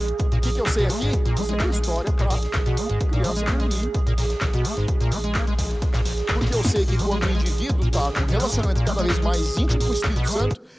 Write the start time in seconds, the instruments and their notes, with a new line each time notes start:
Already playing: analog synth bass A#1, ambient pad G#4
0.08 closed hi-hat
0.19 kick, closed hi-hat, shaker
0.32 analog synth bass A#1, acid bass A#2, closed hi-hat
0.42 acid bass A#2, snare, open hi-hat, shaker
0.55 snare, closed hi-hat
0.66 analog synth bass A#1, acid bass C#3, kick, snare, clap, closed hi-hat, shaker
0.79 acid bass B2, closed hi-hat
0.89 acid bass A#3, snare, open hi-hat, shaker
1.02 analog synth bass G#1, acid bass G#2, snare, closed hi-hat
1.13 kick, closed hi-hat, shaker
1.25 acid bass A#2, closed hi-hat
1.37 analog synth bass A#1, acid bass A#3, open hi-hat, shaker
1.49 acid bass G#3, closed hi-hat
1.60 acid bass A#3, kick, snare, clap, closed hi-hat, shaker
1.72 analog synth bass A#1, acid bass G#3, closed hi-hat
1.84 open hi-hat, shaker
1.96 snare, closed hi-hat
2.07 kick, closed hi-hat, shaker
2.19 analog synth bass A#1, acid bass A#2, clap, closed hi-hat
2.30 acid bass A#2, open hi-hat, shaker
2.43 snare, closed hi-hat
2.53 analog synth bass A#1, acid bass C#3, kick, snare, clap, closed hi-hat, shaker
2.66 acid bass B2, closed hi-hat
2.77 acid bass A#3, open hi-hat, shaker
2.89 analog synth bass G#1, acid bass G#2, closed hi-hat
3.01 kick, closed hi-hat, shaker
3.13 acid bass A#2, closed hi-hat
3.24 analog synth bass A#1, acid bass A#3, open hi-hat, shaker
3.36 acid bass G#3, closed hi-hat
3.47 acid bass A#3, kick, snare, clap, closed hi-hat, shaker
3.60 analog synth bass A#1, acid bass G#3, snare, closed hi-hat
3.71 snare, open hi-hat, shaker
3.83 closed hi-hat
3.94 kick, closed hi-hat, shaker
4.07 analog synth bass A#1, acid bass A#2, closed hi-hat
4.18 acid bass A#2, snare, open hi-hat, shaker
4.30 snare, closed hi-hat
4.41 analog synth bass A#1, acid bass C#3, kick, snare, clap, closed hi-hat, shaker
4.53 acid bass B2, closed hi-hat
4.64 acid bass A#3, snare, open hi-hat, shaker
4.77 analog synth bass G#1, acid bass G#2, snare, closed hi-hat
4.88 kick, closed hi-hat, shaker
5.00 acid bass A#2, closed hi-hat
5.11 analog synth bass A#1, acid bass A#3, open hi-hat, shaker
5.24 acid bass G#3, closed hi-hat
5.35 acid bass A#3, kick, snare, clap, closed hi-hat, shaker
5.47 analog synth bass A#1, acid bass G#3, closed hi-hat
5.58 kick, snare, open hi-hat, shaker
5.71 snare, closed hi-hat
5.82 kick, snare, closed hi-hat, shaker
5.93 analog synth bass A#1, acid bass A#2, snare, clap, closed hi-hat, shaker
6.05 acid bass A#1, snare, open hi-hat
6.17 snare, closed hi-hat, shaker
6.28 analog synth bass G#1, acid bass D#3, kick, snare, clap, closed hi-hat, shaker
6.34 snare, shaker
6.41 acid bass A#2, snare, closed hi-hat, shaker
6.47 snare, shaker
6.52 acid bass A#2, snare, open hi-hat, shaker
6.64 analog synth bass F2, acid bass G#2, snare
6.76 ambient pad G#4, kick, closed hi-hat, crash, shaker
6.88 acid bass A#2, closed hi-hat
6.99 analog synth bass A#1, acid bass A#3, open hi-hat, shaker
7.11 acid bass G#3, closed hi-hat
7.22 acid bass F3, kick, snare, clap, closed hi-hat, shaker
7.35 analog synth bass A#1, acid bass G#3, snare, closed hi-hat
7.46 snare, open hi-hat, shaker
7.58 closed hi-hat
7.69 kick, closed hi-hat, shaker
7.82 analog synth bass A#1, acid bass A#2, closed hi-hat
7.93 acid bass A#2, snare, open hi-hat, shaker
8.05 snare, closed hi-hat
8.16 analog synth bass A#1, acid bass C#3, kick, snare, clap, closed hi-hat, shaker
8.28 acid bass B2, closed hi-hat
8.40 acid bass A#3, snare, open hi-hat, shaker
8.52 analog synth bass G#1, acid bass G#2, snare, closed hi-hat
8.63 kick, closed hi-hat, shaker
8.75 acid bass A#2, closed hi-hat
8.87 analog synth bass A#1, acid bass A#3, open hi-hat, shaker
8.99 acid bass G#3, closed hi-hat
9.09 acid bass F3, kick, snare, clap, closed hi-hat, shaker
9.22 analog synth bass A#1, acid bass G#3, closed hi-hat
9.34 open hi-hat, shaker
9.46 snare, closed hi-hat
9.57 kick, closed hi-hat, shaker
9.69 analog synth bass A#1, acid bass A#2, clap, closed hi-hat
9.80 acid bass A#2, open hi-hat, shaker
9.93 snare, closed hi-hat
10.03 analog synth bass A#1, acid bass C#3, kick, snare, clap, closed hi-hat, shaker
10.16 acid bass B2, closed hi-hat
10.27 acid bass A#3, open hi-hat, shaker
10.39 analog synth bass G#1, acid bass G#2, closed hi-hat
10.51 kick, closed hi-hat, shaker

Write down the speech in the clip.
O que, que eu sei aqui? Isso aqui é história para criança dormir. Porque eu sei que quando o indivíduo está num relacionamento cada vez mais íntimo com o Espírito Santo,